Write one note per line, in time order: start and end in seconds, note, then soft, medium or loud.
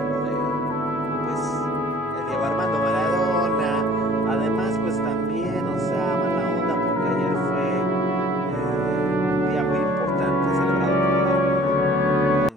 0.00 2.02 G#1 soft
0.00 2.02 D3 soft
0.00 1.98 B3 soft
0.00 5.24 E4 soft
0.00 0.28 C#5 medium
0.31 0.72 B4 medium
0.71 1.10 A4 medium
1.11 2.32 G#4 medium
2.30 5.37 A1 soft
2.30 5.37 C#3 soft
2.30 5.37 A3 soft
2.30 4.25 C#5 medium
5.40 8.47 A#1 soft
5.40 6.92 C#3 medium
5.40 6.92 F#3 soft
5.40 6.92 E4 medium
6.58 6.98 B4 medium
6.95 8.52 C#3 soft
6.95 8.48 F#3 medium
6.95 8.48 E4 medium
6.95 7.37 A#4 medium
7.35 8.51 F#4 medium
8.50 9.30 B1 medium
8.50 10.08 D3 medium
8.50 9.90 F#3 medium
8.50 10.04 D4 medium
9.29 9.90 D2 medium
9.68 10.09 C#5 medium
10.06 11.60 C#2 medium
10.06 11.45 E3 soft
10.06 11.60 F#3 medium
10.06 11.60 C#4 medium
10.06 10.46 B4 medium
10.47 10.85 A#4 medium
10.87 11.26 D5 medium
11.25 12.49 C#5 medium
11.62 12.49 D2 medium
11.62 12.41 D3 medium
11.62 12.49 F#3 medium
11.62 12.49 B3 medium
12.40 12.49 C#3 soft